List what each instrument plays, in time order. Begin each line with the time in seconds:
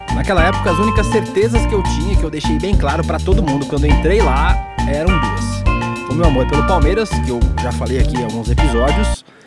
Already playing: clean electric guitar G4 A#4
0.08 fingered electric bass A#1, nylon-string guitar A#3, cross-stick, closed hi-hat, low agogo
0.24 closed hi-hat
0.38 fingered electric bass G1, nylon-string guitar C4, clean electric guitar A#4 D5, kick, closed hi-hat
0.53 cross-stick, low agogo
0.67 nylon-string guitar A#3, clean electric guitar A4 C5, closed hi-hat
0.83 closed hi-hat
0.96 fingered electric bass A#2, nylon-string guitar D4, kick, closed hi-hat
1.12 cross-stick, low agogo
1.25 nylon-string guitar C4, closed hi-hat
1.42 fingered electric bass A#2, closed hi-hat
1.55 fingered electric bass A#1, nylon-string guitar D4, clean electric guitar F4 A#4, kick, cross-stick, closed hi-hat, low agogo
1.85 fingered electric bass A#1, nylon-string guitar A#3, cross-stick, closed hi-hat, low agogo
2.00 closed hi-hat
2.13 nylon-string guitar D4, kick, closed hi-hat
2.44 fingered electric bass A#1, nylon-string guitar A#3, cross-stick, closed hi-hat, low agogo
2.60 closed hi-hat
2.73 fingered electric bass D#2, nylon-string guitar C4, kick, closed hi-hat
2.88 cross-stick, low agogo
3.03 nylon-string guitar A#3, closed hi-hat
3.19 closed hi-hat
3.32 fingered electric bass D#3, nylon-string guitar D4, kick, closed hi-hat
3.48 cross-stick, low agogo
3.62 nylon-string guitar C4, closed hi-hat
3.77 fingered electric bass C2, closed hi-hat
3.89 fingered electric bass A#1, nylon-string guitar D4, clean electric guitar F4 A#4, kick, cross-stick, closed hi-hat, low agogo
4.18 fingered electric bass A#1, nylon-string guitar A#3, clean electric guitar G4 A#4, cross-stick, closed hi-hat, low agogo
4.36 closed hi-hat
4.49 muted nylon-string guitar stroke, kick, closed hi-hat
4.78 fingered electric bass A#1, nylon-string guitar A#3, cross-stick, closed hi-hat, low agogo
4.93 closed hi-hat
5.07 fingered electric bass G1, nylon-string guitar C4, clean electric guitar A#4 D5, kick, closed hi-hat
5.23 cross-stick, low agogo
5.37 nylon-string guitar A#3, closed hi-hat
5.52 closed hi-hat
5.66 fingered electric bass A#2, nylon-string guitar D4, clean electric guitar F4 C5, kick, closed hi-hat
5.81 cross-stick, low agogo
5.96 nylon-string guitar C4, closed hi-hat
6.11 fingered electric bass A#2, closed hi-hat
6.23 fingered electric bass A#1, nylon-string guitar D4, clean electric guitar F4 A#4, kick, cross-stick, closed hi-hat, low agogo
6.53 fingered electric bass A#1, nylon-string guitar A#3, clean electric guitar A#4 D5, cross-stick, closed hi-hat, low agogo
6.68 closed hi-hat
6.82 nylon-string guitar D4, kick, closed hi-hat
7.11 fingered electric bass D2, nylon-string guitar A#3, cross-stick, closed hi-hat, low agogo
7.27 closed hi-hat
7.41 fingered electric bass D#2, nylon-string guitar C4, kick, closed hi-hat
7.58 cross-stick, low agogo
7.70 nylon-string guitar A#3, closed hi-hat
7.86 closed hi-hat
7.99 fingered electric bass D#3, nylon-string guitar D4, kick, closed hi-hat
8.15 cross-stick, low agogo
8.29 nylon-string guitar C4, closed hi-hat
8.45 fingered electric bass C2, closed hi-hat
8.58 fingered electric bass A#1, nylon-string guitar D4, clean electric guitar A#4 D5 F5, kick, cross-stick, closed hi-hat, low agogo
8.74 clean electric guitar D5
8.88 fingered electric bass A#1, clean electric guitar A#4 D5 F5, cross-stick, closed hi-hat, low agogo
9.03 closed hi-hat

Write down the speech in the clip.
Naquela época, as únicas certezas que eu tinha, que eu deixei bem claro para todo mundo quando eu entrei lá, eram duas. O meu amor pelo Palmeiras, que eu já falei aqui em alguns episódios,